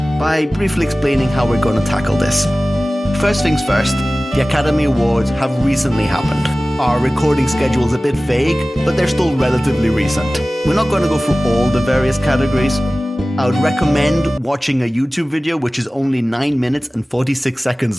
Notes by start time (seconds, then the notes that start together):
Already playing: D2 D3 A3 D4 F#4 A4 F#5
0.21 D4 F#4 A4
0.51 G#1 A3 D4 F#4 A4
0.82 F#4 A4 D5
0.86 D4
1.14 G1 G2 D3 G3 B3
1.18 D4 G4
1.46 G3 B3 D4 G4
1.77 G1 G3 B3 D4
1.83 G4
2.10 G3 B3 D4 G4 D5
2.43 G2 D3 G3 B3 D4 G4
2.74 G3 B3 D4 G4
3.05 G1 G3 B3 D4 G4
3.37 G3 B3 D4 G4 F#5
3.68 C2 C3 G3 C4 E5
3.72 D4 G4
4.00 C4 D4 G4
4.32 C2 G3 C4 D4 G4 D5
4.66 C4 D4 G4
4.96 C3 G3 C4 D4 G4 D5
5.27 C4 D4 G4
5.59 A1 G3 C4 D4 G4
5.91 C4 D4 G4 A4
6.23 D2 D3 A3 D4 F#4 A4
6.57 D4 F#4 A4
6.87 D2 A3 D4 F#4
6.91 A4
7.17 A4
7.21 D4 F#4 A4
7.51 D3 A3 D4 F#4 A4
7.84 D4 F#4 A4
8.13 D2 A3 D4
8.18 F#4 A4
8.46 D4 F#4 A4 C5
8.75 D2 D3 A3 B4
8.80 D4 F#4 A4
9.08 D4 F#4 A4
9.38 D2 A3 D4 F#4 A4
9.69 A4 B4
9.73 D4 F#4
10.01 D3 A3 D4 F#4 A4 C5
10.34 D4 F#4 A4 B4
10.65 D2 A3 D4 F#4 A4
10.94 A4 D5
10.99 D4 F#4
11.30 G1 G2 D3 G3 B3 D4 B4
11.60 G3 B3 D4 B4
11.92 G1 G3 B3 D4 B4
12.22 D4 B4 D5
12.26 G3 B3
12.56 G2 D3 G3 B3 D4 B4
12.87 G3 B3 D4 B4
13.18 G2 G3 B3 D4 B4
13.50 G3 B3 D4 B4 F#5
13.82 C2 C3 G3 C4 D4 C5
13.86 D5
14.14 C4 D4 C5